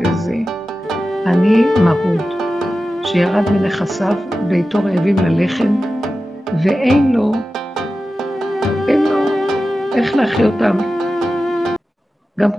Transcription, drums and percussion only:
0.05 frame drum
0.48 frame drum
0.91 frame drum
1.76 frame drum
2.19 frame drum
2.61 frame drum
3.04 frame drum
3.46 frame drum
3.89 frame drum
4.32 frame drum
5.17 frame drum
5.61 frame drum
6.04 frame drum
6.48 frame drum
6.90 frame drum
7.35 frame drum
7.78 frame drum
8.65 frame drum
9.07 frame drum
9.51 frame drum
9.94 frame drum
10.36 frame drum
10.80 frame drum
11.23 frame drum
11.66 frame drum

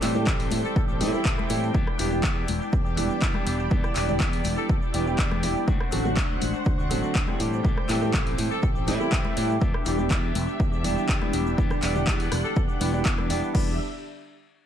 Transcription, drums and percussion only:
0.02 clap, open hi-hat, shaker
0.14 high conga, shaker
0.27 kick, clap, shaker
0.40 open hi-hat
0.51 open hi-hat, high conga, shaker
0.64 shaker
0.76 kick, shaker
0.88 shaker
1.01 open hi-hat, high conga, shaker
1.14 shaker
1.25 kick, clap, shaker
1.38 cross-stick, high conga
1.49 open hi-hat, shaker
1.63 shaker
1.74 kick, high conga, shaker
1.87 cross-stick
1.99 open hi-hat, shaker
2.12 high conga, shaker
2.23 kick, clap, shaker
2.48 open hi-hat, high conga, shaker
2.62 shaker
2.73 kick, shaker
2.85 shaker
2.97 open hi-hat, high conga, shaker
3.10 shaker
3.22 kick, clap, shaker
3.34 cross-stick, high conga
3.47 open hi-hat, shaker
3.59 shaker
3.70 kick, high conga, shaker
3.84 cross-stick, low conga, shaker
3.95 clap, open hi-hat, shaker
4.09 high conga, low conga, shaker
4.20 kick, clap, shaker
4.33 open hi-hat, shaker
4.44 open hi-hat, high conga, shaker
4.57 shaker
4.69 kick, shaker
4.82 shaker
4.94 open hi-hat, high conga, shaker
5.07 shaker
5.19 kick, clap, shaker
5.31 cross-stick, high conga
5.43 open hi-hat, shaker
5.56 shaker
5.68 kick, high conga, shaker
5.80 cross-stick
5.91 open hi-hat, shaker
6.05 high conga, shaker
6.16 kick, clap, shaker
6.41 open hi-hat, high conga, shaker
6.54 shaker
6.65 kick, shaker
6.79 shaker
6.90 open hi-hat, high conga, shaker
7.03 shaker
7.15 kick, clap, shaker
7.27 cross-stick, high conga
7.40 open hi-hat, shaker
7.53 shaker
7.64 kick, high conga, shaker
7.77 cross-stick
7.88 clap, open hi-hat, shaker
8.02 high conga, shaker
8.13 kick, clap, shaker
8.27 open hi-hat
8.38 open hi-hat, high conga, shaker
8.51 shaker
8.63 kick, shaker
8.75 shaker
8.87 open hi-hat, high conga, shaker
9.00 shaker
9.12 kick, clap, shaker
9.25 cross-stick, high conga
9.37 open hi-hat, shaker
9.50 shaker
9.61 kick, high conga, shaker
9.74 cross-stick
9.86 open hi-hat, shaker
9.98 high conga, shaker
10.11 kick, clap, shaker
10.35 open hi-hat, high conga, shaker
10.48 shaker
10.60 kick, shaker
10.73 shaker
10.84 open hi-hat, high conga, shaker
10.98 shaker
11.09 kick, clap, shaker
11.22 cross-stick, high conga
11.33 open hi-hat, shaker
11.47 shaker
11.58 kick, high conga, shaker
11.70 cross-stick, low conga, shaker
11.83 clap, open hi-hat, shaker
11.95 high conga, low conga, shaker
12.07 kick, clap, shaker
12.20 open hi-hat, shaker
12.32 cross-stick, open hi-hat, high conga, shaker
12.44 shaker
12.56 kick, shaker
12.69 shaker
12.81 open hi-hat, high conga, shaker
12.94 shaker
13.06 kick, clap, shaker
13.18 cross-stick, high conga
13.30 open hi-hat, shaker
13.43 shaker
13.55 kick, crash

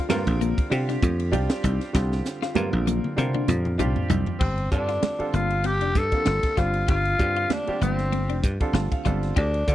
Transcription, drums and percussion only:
0.10 snare, hi-hat pedal, ride, high conga
0.27 kick, ride
0.41 hi-hat pedal
0.58 kick, ride
0.72 hi-hat pedal, ride, muted conga
0.89 snare, ride
1.02 kick, hi-hat pedal, high conga
1.20 ride
1.33 hi-hat pedal, ride, high conga
1.50 snare, ride
1.64 kick, hi-hat pedal, muted conga
1.81 snare, ride
1.95 kick, snare, hi-hat pedal
2.12 snare
2.25 snare, hi-hat pedal, muted conga
2.42 snare
2.55 hi-hat pedal, high tom, high conga
2.73 high tom
2.87 hi-hat pedal, high tom
3.04 mid tom
3.17 hi-hat pedal, mid tom, muted conga
3.34 mid tom
3.48 hi-hat pedal, mid tom, high conga
3.65 mid tom
3.79 hi-hat pedal, mid tom, high conga
3.96 floor tom, high conga
4.10 floor tom, hi-hat pedal, low conga
4.26 floor tom, low conga
4.41 kick, crash, muted conga
4.58 ride
4.72 kick, hi-hat pedal, muted conga
4.89 snare, ride
5.03 snare, ride, high conga
5.20 ride
5.33 hi-hat pedal
5.50 ride
5.64 ride
5.81 ride
5.95 kick, snare, hi-hat pedal, high conga
6.12 kick, ride
6.26 snare, ride, muted conga, high conga
6.43 kick, snare, ride
6.57 kick, snare, hi-hat pedal
6.74 ride
6.88 kick, ride, muted conga
7.05 ride
7.19 kick, hi-hat pedal, muted conga
7.36 ride
7.50 snare, ride, high conga
7.67 ride
7.81 hi-hat pedal, low conga
7.99 snare, ride
8.12 ride, muted conga, high conga
8.29 ride
8.43 kick, snare, hi-hat pedal
8.60 kick, ride
8.74 snare, ride, muted conga, high conga
8.92 kick, ride
9.05 kick, hi-hat pedal, low conga
9.23 snare, ride
9.37 kick, ride, muted conga
9.54 ride
9.68 kick, hi-hat pedal

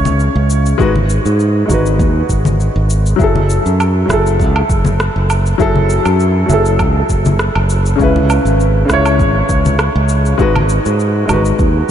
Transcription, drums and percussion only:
0.05 high conga, cabasa
0.20 cabasa
0.50 cabasa
0.66 cabasa
0.79 kick, cabasa
0.96 high conga
1.10 cabasa
1.26 cabasa
1.40 cabasa
1.69 kick, high conga, cabasa
1.86 cabasa
1.99 kick, cabasa
2.29 kick, cabasa
2.45 high conga, cabasa
2.60 cabasa
2.90 cabasa
3.06 cabasa
3.20 kick, cabasa
3.35 high conga
3.50 cabasa
3.66 cabasa
3.80 cabasa, low woodblock
4.09 kick, cross-stick, high conga, cabasa
4.26 cabasa
4.40 kick, cabasa
4.56 low woodblock
4.70 kick, cabasa
4.85 high conga, cabasa
5.00 cross-stick, cabasa
5.30 cabasa, low woodblock
5.46 cabasa
5.60 kick, cabasa
5.76 high conga
5.90 cabasa
6.05 cabasa, low woodblock
6.20 cabasa
6.50 high conga, cabasa
6.65 cabasa
6.79 kick, cabasa, low woodblock
7.09 kick, cabasa
7.25 high conga, cabasa
7.39 cross-stick, cabasa
7.55 low woodblock
7.70 cabasa
7.86 cabasa
7.99 kick, cabasa
8.16 high conga
8.30 cabasa, low woodblock
8.46 cabasa
8.60 cabasa
8.89 kick, cross-stick, high conga, cabasa
9.06 cabasa, low woodblock
9.19 kick, cabasa
9.49 kick, cabasa
9.65 high conga, cabasa
9.79 cross-stick, cabasa, low woodblock
10.09 cabasa
10.26 cabasa
10.39 kick, cabasa
10.56 high conga, low woodblock
10.69 cabasa
10.86 cabasa
11.00 cabasa
11.29 kick, high conga, cabasa, low woodblock
11.45 cabasa
11.59 kick, cabasa

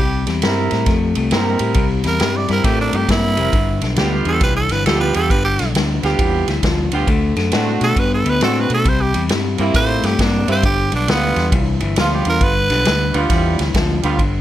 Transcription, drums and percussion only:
0.27 snare, ride
0.42 snare, ride
0.71 snare, ride
0.86 kick, snare, ride
1.15 ride
1.31 snare, ride
1.59 ride
1.74 kick, ride
2.04 snare, ride
2.20 snare, ride
2.48 snare, ride
2.64 kick, snare, ride
2.93 ride
3.09 kick, snare, ride
3.37 ride
3.53 kick, ride
3.81 snare, ride
3.96 snare, ride
4.25 ride
4.41 kick, snare, ride
4.69 snare, ride
4.86 snare, ride
5.14 ride
5.30 kick, ride
5.59 snare, ride
5.75 snare, ride
6.03 snare, ride
6.19 kick, ride
6.48 snare, ride
6.63 kick, snare, ride
6.92 ride
7.07 kick, ride
7.37 snare, ride
7.52 snare, ride
7.81 snare, ride
7.96 kick, ride
8.26 ride
8.41 snare, ride
8.70 ride
8.85 kick, ride
9.14 ride
9.29 snare, ride
9.58 ride
9.74 kick, snare, ride
10.03 snare, ride
10.19 kick, snare, ride
10.48 ride
10.63 kick, ride
10.92 ride
11.08 snare, ride
11.36 snare, ride
11.52 kick, ride
11.80 ride
11.96 snare, ride
12.25 ride
12.41 kick, ride
12.70 snare, ride
12.85 snare, ride
13.14 ride
13.30 kick, snare, ride
13.59 snare, ride
13.74 kick, snare, ride
14.03 ride
14.19 kick, ride

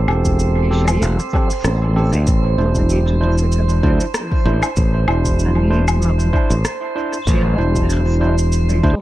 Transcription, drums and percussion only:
0.08 low woodblock
0.25 kick, shaker
0.39 shaker
0.88 low woodblock, shaker
1.02 shaker
1.19 shaker
1.33 kick
1.50 shaker
1.64 cross-stick, shaker
2.13 shaker
2.27 kick, shaker
2.75 kick, shaker
2.89 shaker
3.38 shaker
3.52 shaker
3.69 shaker
3.83 kick
4.00 shaker
4.14 cross-stick, shaker
4.32 kick
4.63 low woodblock, shaker
4.76 kick, shaker
5.08 low woodblock
5.25 kick, shaker
5.39 shaker
5.88 low woodblock, shaker
6.02 shaker
6.19 shaker
6.33 kick
6.51 shaker
6.65 cross-stick, shaker
7.13 shaker
7.27 kick, shaker
7.75 kick, shaker
7.90 shaker
8.38 shaker
8.52 shaker
8.69 shaker
8.83 kick

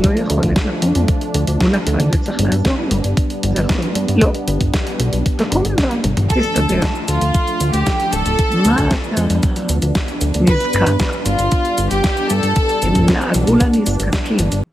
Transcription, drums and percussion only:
0.04 kick, closed hi-hat
0.17 closed hi-hat
0.30 closed hi-hat
0.43 kick, closed hi-hat
0.56 kick, snare, closed hi-hat
0.82 closed hi-hat
0.95 closed hi-hat
1.08 kick, closed hi-hat
1.21 closed hi-hat
1.34 closed hi-hat
1.47 closed hi-hat
1.60 kick, snare, closed hi-hat
1.74 closed hi-hat
1.87 closed hi-hat
2.00 closed hi-hat
2.13 kick, closed hi-hat
2.26 closed hi-hat
2.39 closed hi-hat
2.52 closed hi-hat
2.65 kick, snare, closed hi-hat
2.91 closed hi-hat
3.04 closed hi-hat
3.17 kick, closed hi-hat
3.30 closed hi-hat
3.43 closed hi-hat
3.56 closed hi-hat
3.69 kick, snare, closed hi-hat
3.82 closed hi-hat
3.95 closed hi-hat
4.08 closed hi-hat
4.21 kick, closed hi-hat
4.34 closed hi-hat
4.48 closed hi-hat
4.61 kick, closed hi-hat
4.74 kick, snare, closed hi-hat
4.87 closed hi-hat
5.00 closed hi-hat
5.13 closed hi-hat
5.26 kick, closed hi-hat
5.39 snare, closed hi-hat
5.52 closed hi-hat
5.65 closed hi-hat
5.78 kick, snare, closed hi-hat
5.91 closed hi-hat
6.04 closed hi-hat, high tom
6.17 closed hi-hat, mid tom
6.30 kick, closed hi-hat, cabasa
6.43 closed hi-hat, cabasa
6.56 closed hi-hat, cabasa
6.69 closed hi-hat, cabasa
6.82 kick, snare, closed hi-hat, cabasa
6.95 cabasa
7.08 closed hi-hat, cabasa
7.21 closed hi-hat, cabasa
7.35 kick, closed hi-hat, cabasa
7.48 closed hi-hat, cabasa
7.61 closed hi-hat, cabasa
7.74 closed hi-hat, cabasa
7.87 kick, snare, closed hi-hat, cabasa
8.00 closed hi-hat, cabasa
8.13 closed hi-hat, cabasa
8.26 closed hi-hat, cabasa
8.39 kick, closed hi-hat, cabasa
8.52 closed hi-hat, cabasa
8.65 closed hi-hat, cabasa
8.78 kick, closed hi-hat, cabasa
8.91 kick, snare, closed hi-hat, cabasa
9.04 cabasa
9.17 closed hi-hat, cabasa
9.30 closed hi-hat, cabasa
9.43 kick, closed hi-hat, cabasa
9.56 closed hi-hat, cabasa
9.69 closed hi-hat, cabasa
9.82 closed hi-hat, cabasa
9.95 kick, snare, closed hi-hat, cabasa
10.08 closed hi-hat, cabasa
10.21 closed hi-hat, cabasa
10.34 closed hi-hat, cabasa
10.47 kick, closed hi-hat, cabasa
10.60 closed hi-hat, cabasa
10.73 closed hi-hat, cabasa
10.87 closed hi-hat, cabasa
11.00 kick, snare, closed hi-hat, cabasa
11.13 cabasa
11.26 closed hi-hat, cabasa
11.39 closed hi-hat, cabasa
11.52 kick, closed hi-hat, cabasa
11.65 closed hi-hat, cabasa
11.78 closed hi-hat, cabasa
11.91 closed hi-hat, cabasa
12.04 kick, snare, closed hi-hat, cabasa
12.17 closed hi-hat, cabasa
12.30 closed hi-hat, cabasa
12.43 closed hi-hat, cabasa
12.56 kick, closed hi-hat, cabasa
12.69 closed hi-hat, cabasa
12.82 closed hi-hat, cabasa
12.95 kick, closed hi-hat, cabasa
13.08 kick, snare, closed hi-hat, cabasa
13.21 cabasa
13.34 closed hi-hat, cabasa
13.47 closed hi-hat, cabasa
13.60 kick, closed hi-hat, cabasa
13.73 closed hi-hat, cabasa
13.86 closed hi-hat, cabasa
14.00 closed hi-hat, cabasa
14.13 kick, snare, closed hi-hat, cabasa
14.26 closed hi-hat, cabasa
14.39 closed hi-hat, cabasa
14.52 closed hi-hat, cabasa

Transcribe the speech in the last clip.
לו יכולת לקום. הוא נפל וצריך לעזור לו. זה אכזרי. לא. תקום לבד, תסתדר. מה אתה נזקק? הם לעגו לנזקקים,